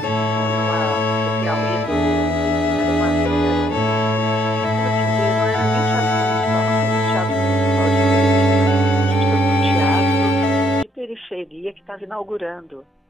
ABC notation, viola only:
X:1
M:4/4
L:1/8
Q:1/4=66
K:Amix
V:1 name="Viola"
E E2 E D D2 D | E E2 E2 E2 E | C4 C4 |]